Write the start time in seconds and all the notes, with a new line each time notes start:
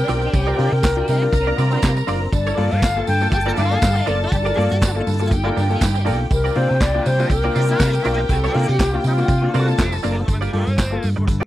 Already playing: G4 A#4 G5
0.07 B1 C4 D4 F4 A#4 D5, open hi-hat, tambourine
0.22 F4 A#4, muted clean electric guitar stroke
0.33 C2 C3 G3 G4, muted clean electric guitar stroke, kick, closed hi-hat, tambourine
0.47 C4 F4 A#4 D5
0.58 C3 C4 D4 F4 A#4 D5, open hi-hat
0.72 C3 F4 A#4, muted clean electric guitar stroke
0.83 C2, muted clean electric guitar stroke, kick, snare, clap, closed hi-hat, tambourine
0.96 D4 F4 A#4, muted clean electric guitar stroke
1.08 C3 G3 A#4, open hi-hat, tambourine
1.22 D4 F4 A#4, muted clean electric guitar stroke
1.32 C2 A#4 A#5, muted clean electric guitar stroke, kick, closed hi-hat, tambourine
1.47 C4 D4 F4 A#4 D5
1.58 C3 G3 C4 F4 A#4 D5, snare, open hi-hat, tambourine
1.72 D4 F4 A#4, muted clean electric guitar stroke, tambourine
1.82 C3 G3, kick, snare, clap, closed hi-hat, tambourine
1.97 muted clean electric guitar stroke, tambourine
2.07 F#1 C4 D4 F4 A#4 D5, open hi-hat, tambourine
2.21 F4 A#4, muted clean electric guitar stroke
2.32 G1 G2 D3 A4 D5 A5, muted clean electric guitar stroke, kick, closed hi-hat, tambourine
2.46 D4 F4 A#4 D5, tambourine
2.57 G2 A#3 D4 F4 A4 A#4 D5, open hi-hat
2.71 G2 F4 A4 F5, muted clean electric guitar stroke, tambourine
2.82 G1, muted clean electric guitar stroke, kick, snare, clap, closed hi-hat, tambourine
2.96 A#3 F4 A4, muted clean electric guitar stroke
3.07 G2 D3 G5, open hi-hat, tambourine
3.21 A#3 F4 A4, muted clean electric guitar stroke, tambourine
3.32 G1 G5, muted clean electric guitar stroke, kick, closed hi-hat, tambourine
3.46 A#3 D4 F4 A4 A#4 D5
3.56 G2 D3 D4 F4 A#4 D5 F5, snare, open hi-hat, tambourine
3.70 A#3 F4 A4, muted clean electric guitar stroke, tambourine
3.81 G2 D3, kick, snare, clap, closed hi-hat, tambourine
3.95 muted clean electric guitar stroke, tambourine
4.06 F#1 A#3 D4 F4 A4 A#4 D5, open hi-hat, tambourine
4.20 F4 A4, muted clean electric guitar stroke
4.31 G1 G2 D3 D5, muted clean electric guitar stroke, kick, closed hi-hat, tambourine
4.45 D4 F4 A#4 D5, tambourine
4.56 G2 A#3 D4 F4 A4 A#4 D5, open hi-hat
4.70 G2 F4 A4, muted clean electric guitar stroke
4.81 G1, muted clean electric guitar stroke, kick, snare, clap, closed hi-hat, tambourine
4.95 A#3 F4 A4, muted clean electric guitar stroke
5.06 G2 D3, open hi-hat, tambourine
5.20 A#3 F4 A4, muted clean electric guitar stroke, tambourine
5.30 G1 G4 G5, muted clean electric guitar stroke, kick, closed hi-hat, tambourine
5.44 A#3 D4 F4 A4 A#4 D5
5.55 G2 D3 D4 F4 A#4 D5, snare, open hi-hat, tambourine
5.69 A#3 F4 A4, muted clean electric guitar stroke, tambourine
5.80 G2 D3, kick, snare, clap, closed hi-hat, tambourine
5.94 muted clean electric guitar stroke, tambourine
6.05 B1 A#3 D4 F4 A4 A#4 D5, open hi-hat, tambourine
6.20 F4 A4, muted clean electric guitar stroke
6.30 C2 C3 G3 G4 A#4 G5, muted clean electric guitar stroke, kick, closed hi-hat, tambourine
6.44 C4 F4 A#4 D5, tambourine
6.55 C3 A#3 C4 D4 F4 A#4 C5 D5, open hi-hat
6.69 C3 D4 F4, muted clean electric guitar stroke
6.80 C2 D5, muted clean electric guitar stroke, kick, snare, clap, closed hi-hat, tambourine
6.94 A#3 D4 F4, muted clean electric guitar stroke
7.05 C3 G3 C5, open hi-hat, tambourine
7.19 A#3 D4 F4, muted clean electric guitar stroke, tambourine
7.30 C2 A#4, muted clean electric guitar stroke, kick, closed hi-hat, tambourine
7.44 A#3 C4 D4 F4 A#4 D5
7.54 C3 G3 C4 F4 A#4 D5, snare, open hi-hat, tambourine
7.68 A#3 D4 F4, muted clean electric guitar stroke, tambourine
7.79 C3 G3, kick, snare, clap, closed hi-hat, tambourine
7.94 muted clean electric guitar stroke, tambourine
8.04 B1 A#3 C4 D4 F4 A#4 D5, open hi-hat, tambourine
8.19 D4 F4, muted clean electric guitar stroke
8.29 C2 C3 G3 A4, muted clean electric guitar stroke, kick, closed hi-hat, tambourine
8.44 C4 F4 A#4 D5, tambourine
8.54 C3 A#3 C4 D4 F4 A#4 D5, open hi-hat
8.68 C3 D4 F4 G4, muted clean electric guitar stroke, tambourine
8.79 C2, muted clean electric guitar stroke, kick, snare, clap, closed hi-hat, tambourine
8.93 A#3 D4 F4, muted clean electric guitar stroke
8.98 G4
9.03 C3 G3 F4, open hi-hat, tambourine
9.17 A#3 D4 F4, muted clean electric guitar stroke, tambourine
9.28 C3, kick, closed hi-hat, tambourine
9.42 A#3 D4 F4, muted clean electric guitar stroke
9.54 C3 G3 C4 F4 A4 A#4 D5 A5, snare, open hi-hat, tambourine
9.67 A#3 D4 F4, muted clean electric guitar stroke, tambourine
9.77 F1 C3 G3, kick, snare, clap, closed hi-hat, tambourine
9.92 muted clean electric guitar stroke, tambourine
10.03 F#1 A#3 C4 D4 F4 A#4 D5, open hi-hat, tambourine
10.17 D4 F4, muted clean electric guitar stroke
10.28 G1 G2 D3, muted clean electric guitar stroke, kick, closed hi-hat, tambourine
10.41 A#3 F4 G4 D5, tambourine
10.52 G2 A#3 F4 G4 A4 D5, open hi-hat
10.65 G2, muted clean electric guitar stroke, closed hi-hat, tambourine
10.76 G1, muted clean electric guitar stroke, kick, snare, clap, closed hi-hat, tambourine
10.90 A#3 F4 A4, muted clean electric guitar stroke
11.03 G2, open hi-hat, tambourine
11.16 G2 D3, muted clean electric guitar stroke, closed hi-hat
11.27 G1 G2 D3, muted clean electric guitar stroke, kick, closed hi-hat, tambourine